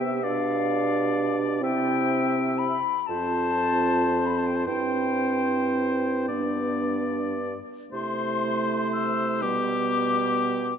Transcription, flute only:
0.00 0.24 G5 medium
0.22 1.36 F5 medium
1.62 2.59 G5 medium
2.58 3.08 B5 medium
3.06 4.27 A5 medium
4.26 4.39 B5 soft
4.37 4.47 A5 soft
4.46 4.57 G5 soft
4.55 4.65 A5 soft
4.66 6.25 G5 medium
7.93 8.89 C6 medium
8.92 9.43 E6 medium
9.42 10.79 D6 medium

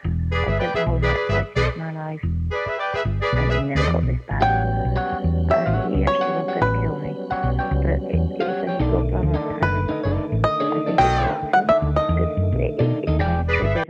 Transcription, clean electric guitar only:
4.41 4.61 G4 medium
4.41 4.62 C#5 medium
4.41 4.62 F#5 medium
4.96 5.16 G4 medium
4.96 5.17 C#5 medium
4.96 5.17 F#5 medium
5.50 5.66 G4 medium
5.50 5.65 C#5 medium
5.50 5.65 G5 medium
5.66 5.86 G4 medium
5.66 5.86 C#5 medium
5.66 5.86 F#5 medium
6.21 6.41 G4 medium
6.21 6.40 C#5 medium
6.21 6.39 F#5 medium
6.48 6.63 G4 medium
6.48 6.62 C#5 medium
6.48 6.62 F#5 medium
7.31 7.50 G4 medium
7.31 7.50 C#5 medium
7.31 7.49 F#5 medium
7.59 7.73 G4 medium
7.59 7.73 C#5 medium
7.59 7.72 G5 medium
8.40 8.61 G4 medium
8.40 8.61 C#5 medium
8.40 8.60 F#5 medium
8.67 8.80 G4 soft
8.67 8.81 C#5 medium
8.67 8.81 G5 medium
8.79 9.00 D#4 medium
8.79 9.00 A4 medium
8.79 9.01 D5 loud
9.34 9.55 D#4 medium
9.34 9.55 A4 medium
9.34 9.56 D5 medium
9.89 10.05 D#4 medium
9.89 10.04 A4 medium
9.89 10.03 D#5 medium
10.03 10.25 D#4 medium
10.03 10.25 A4 medium
10.03 10.24 D5 medium
10.60 10.80 D#4 medium
10.60 10.80 A4 medium
10.60 10.80 D5 medium
10.86 11.02 D#4 soft
10.86 11.01 A4 medium
10.86 11.00 D5 medium
11.70 11.89 D#4 medium
11.70 11.88 A4 medium
11.70 11.88 D5 medium
11.97 12.12 D#4 medium
11.97 12.12 A4 medium
11.97 12.11 D#5 medium
12.79 12.98 D#4 medium
12.79 12.98 A4 medium
12.79 12.97 D5 medium
13.07 13.21 D#4 medium
13.07 13.19 A4 medium
13.07 13.20 D#5 medium
13.19 13.39 G#4 medium
13.19 13.40 D5 medium
13.19 13.40 G5 medium

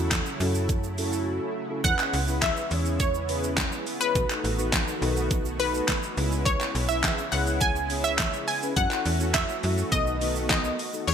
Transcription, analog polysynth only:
0.00 0.31 C#4 medium
0.00 0.31 E4 medium
0.00 0.31 F#4 medium
0.00 0.31 A4 medium
0.41 0.85 C#4 medium
0.41 0.85 E4 medium
0.41 0.85 F#4 medium
0.41 0.86 A4 loud
0.98 1.54 C#4 loud
0.98 1.54 E4 medium
0.98 1.54 F#4 medium
0.98 1.54 A4 loud
1.70 1.81 C#4 medium
1.70 1.81 E4 medium
1.70 1.81 F#4 medium
1.70 1.81 A4 medium
1.85 2.18 C#4 medium
1.85 2.18 E4 medium
1.85 2.18 B4 medium
2.28 2.61 C#4 medium
2.28 2.61 E4 medium
2.28 2.61 G#4 medium
2.28 2.62 B4 loud
2.71 3.16 C#4 medium
2.71 3.16 E4 medium
2.71 3.16 G#4 medium
2.71 3.16 C#5 medium
3.29 3.85 C#4 medium
3.29 3.85 E4 medium
3.29 3.85 G#4 medium
3.29 3.85 B4 medium
4.01 4.12 C#4 medium
4.01 4.12 E4 medium
4.01 4.12 G#4 medium
4.01 4.12 C#5 medium
4.15 4.49 A4 medium
4.58 4.92 D#4 medium
4.58 4.92 F#4 medium
4.58 4.92 A4 medium
4.58 4.92 B4 medium
5.01 5.46 D#4 medium
5.01 5.46 F#4 medium
5.01 5.47 A4 medium
5.01 5.47 B4 loud
5.59 6.15 D#4 medium
5.59 6.16 F#4 medium
5.59 6.16 A4 medium
5.59 6.16 B4 medium
6.17 6.75 C#4 medium
6.17 6.75 E4 medium
6.17 6.75 G#4 medium
6.17 6.75 B4 medium
6.89 7.23 C#4 medium
6.89 7.23 E4 medium
6.89 7.23 G#4 medium
6.89 7.23 B4 medium
7.33 7.77 C#4 medium
7.33 7.77 E4 medium
7.33 7.78 G#4 medium
7.33 7.78 C#5 medium
7.90 8.46 C#4 medium
7.90 8.46 E4 medium
7.90 8.46 G#4 medium
7.90 8.46 C#5 medium
8.62 8.74 C#4 medium
8.62 8.74 E4 medium
8.62 8.74 G#4 medium
8.62 8.74 B4 medium
8.77 9.10 E4 medium
8.77 9.11 A4 medium
9.20 9.54 C#4 medium
9.20 9.54 E4 medium
9.20 9.54 F#4 medium
9.20 9.54 A4 medium
9.63 9.92 C#4 medium
9.63 9.92 E4 medium
9.63 9.91 F#4 medium
9.63 9.91 A4 medium
9.92 10.15 B3 medium
9.92 10.15 D#4 medium
9.92 10.15 A4 medium
10.21 10.77 B3 medium
10.21 10.77 D#4 medium
10.21 10.77 F#4 medium
10.21 10.77 A4 medium
10.93 11.04 B3 medium
10.93 11.04 D#4 medium
10.93 11.04 F#4 medium
10.93 11.05 A4 medium
11.08 11.14 B3 medium
11.08 11.14 C#4 medium
11.08 11.14 E4 medium
11.08 11.14 G#4 medium

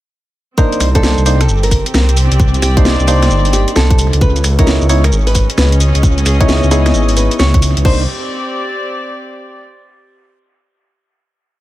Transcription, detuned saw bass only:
0.80 1.15 C2 loud
1.18 1.47 C2 loud
1.49 1.83 G1 medium
1.94 2.29 C2 medium
2.32 2.61 C2 medium
2.62 2.97 C2 loud
3.00 3.29 C2 loud
3.30 3.65 G1 medium
3.76 4.11 C2 loud
4.13 4.43 C#2 medium
4.44 4.79 C#2 loud
4.81 5.11 C#2 loud
5.12 5.47 G#1 medium
5.58 5.92 C#2 medium
5.95 6.24 C#2 medium
6.26 6.60 C#2 loud
6.63 6.92 C#2 loud
6.94 7.29 G#1 medium
7.40 7.74 C#2 loud
7.77 7.84 C#2 medium
7.85 8.06 C2 loud

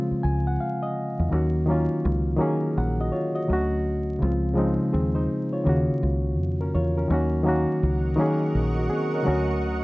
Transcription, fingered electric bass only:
0.12 muted fingered electric bass stroke soft
0.24 0.57 C#2 medium
1.19 1.31 E2 medium
1.32 1.87 D#2 loud
2.05 2.38 C#2 loud
2.78 3.10 A#1 medium
3.50 4.17 D2 medium
4.22 4.76 C#2 loud
4.94 5.27 D#2 medium
5.67 5.87 D#2 medium
5.90 muted fingered electric bass stroke soft
6.03 6.39 C#2 medium
6.39 6.71 F2 medium
6.75 7.07 E2 medium
7.10 7.65 D#2 loud
7.83 8.16 C#2 medium
8.55 8.88 A#1 medium
9.28 9.83 D2 loud

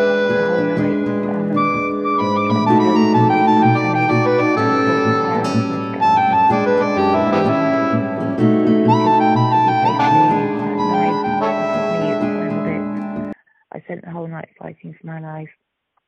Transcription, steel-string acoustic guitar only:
0.00 0.25 E2 medium
0.00 0.75 G#3 medium
0.00 0.57 D4 medium
0.00 0.28 G#4 medium
0.29 0.73 E2 medium
0.29 0.75 G#4 medium
0.58 0.75 D4 medium
0.76 1.21 E2 medium
0.76 1.05 G#3 medium
0.76 1.53 D4 medium
0.76 2.66 G#4 medium
1.06 2.66 G#3 medium
1.23 1.68 E2 medium
1.54 2.66 D4 medium
1.74 2.17 E2 medium
2.20 2.49 G#2 medium
2.49 2.67 A2 medium
2.68 3.12 B2 medium
2.68 2.96 A3 medium
2.68 3.44 D#4 medium
2.68 4.10 F#4 medium
2.96 4.56 A3 medium
3.15 3.59 B2 medium
3.45 4.39 D#4 medium
3.64 4.07 B2 medium
4.11 4.55 B2 medium
4.11 4.56 F#4 medium
4.40 4.57 D#4 medium
4.57 5.02 A2 medium
4.57 4.85 G3 medium
4.57 5.34 C#4 medium
4.57 6.47 G4 medium
4.87 6.49 G3 medium
5.05 5.49 A2 medium
5.34 5.44 B3 medium
5.44 6.49 C#4 medium
5.53 5.97 A2 medium
6.02 6.31 G2 medium
6.31 6.49 F#2 medium
6.49 6.93 E2 medium
6.49 6.76 G#3 medium
6.49 7.42 D4 medium
6.49 7.43 G#4 medium
6.78 7.42 G#3 medium
6.96 7.25 F#2 medium
7.26 7.45 G#2 medium
7.44 7.88 A2 medium
7.44 7.72 G3 medium
7.44 8.19 C#4 medium
7.73 8.38 G3 medium
7.91 8.36 A2 medium
8.20 8.37 C#4 medium
8.38 8.82 B2 medium
8.38 8.65 A3 medium
8.38 9.13 D#4 medium
8.38 10.28 F#4 medium
8.67 10.27 A3 medium
8.85 9.30 B2 medium
9.14 10.27 D#4 medium
9.34 9.78 B2 medium
9.82 10.11 C#3 medium
10.11 10.30 D#3 medium
10.28 10.73 E2 medium
10.28 10.59 G#3 medium
10.28 11.05 D4 medium
10.28 11.73 G#4 medium
10.59 12.20 G#3 medium
10.78 11.22 E2 medium
11.06 12.01 D4 soft
11.26 11.70 E2 medium
11.73 12.17 E2 medium
11.73 12.22 G#4 medium
12.01 12.21 D4 medium
12.20 12.65 E2 medium
12.20 12.50 G#3 medium
12.20 12.96 D4 medium
12.20 13.33 G#4 medium
12.50 13.33 G#3 medium
12.67 13.12 E2 medium
12.97 13.33 D4 soft
13.16 13.33 E2 medium

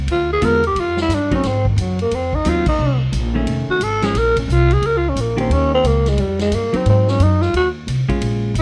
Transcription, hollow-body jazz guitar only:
0.41 0.61 D3 medium
0.41 0.61 G#3 medium
0.41 0.62 B3 medium
0.41 0.62 F4 medium
1.31 1.43 F#3 medium
1.31 1.43 C4 medium
1.31 1.43 D#4 medium
2.46 2.65 F#3 medium
2.46 2.65 C4 medium
2.46 2.66 D#4 medium
3.34 3.79 D#3 medium
3.34 3.79 A3 medium
3.34 3.79 C#4 medium
4.02 4.14 F3 medium
4.02 4.14 G#3 medium
4.02 4.14 C#4 medium
5.37 5.81 D#3 medium
5.37 5.82 A#3 medium
5.37 5.82 C#4 medium
5.37 5.82 G4 medium
6.73 7.17 F#3 medium
6.73 7.17 C4 medium
6.73 7.18 D#4 medium
8.09 8.53 G#3 medium
8.09 8.53 C#4 medium
8.09 8.53 F4 medium

